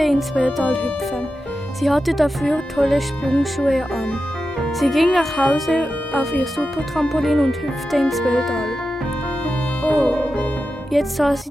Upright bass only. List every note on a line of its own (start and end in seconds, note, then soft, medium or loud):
0.00 0.11 A#1 medium
0.13 0.58 C2 medium
0.58 1.02 G2 medium
1.02 1.44 C2 medium
1.47 1.89 G2 medium
1.91 2.33 C2 medium
2.36 2.81 F2 medium
2.80 3.24 C2 medium
3.24 3.66 F2 medium
3.68 4.10 C2 medium
4.13 4.55 F2 medium
4.57 5.01 D#2 medium
5.01 5.46 A#1 medium
5.46 5.88 D#2 medium
5.91 6.33 A#1 medium
6.35 6.77 F2 medium
6.79 7.23 A#1 medium
7.23 7.69 F2 medium
7.69 8.10 A#1 medium
8.12 8.54 F2 medium
8.57 8.99 A#1 medium
9.01 9.46 F1 medium
9.46 9.90 C2 medium
9.90 10.32 F1 medium
10.34 10.55 C2 medium
10.56 10.77 G#1 medium
10.79 10.99 G1 medium
11.01 11.21 F1 medium
11.23 11.41 F1 medium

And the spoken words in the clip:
ins Weltall hüpfen. Sie hatte dafür tolle Sprungschuhe an. Sie ging nach Hause auf ihr Supertrampolin und hüpfte ins Weltall. Oh, jetzt sah sie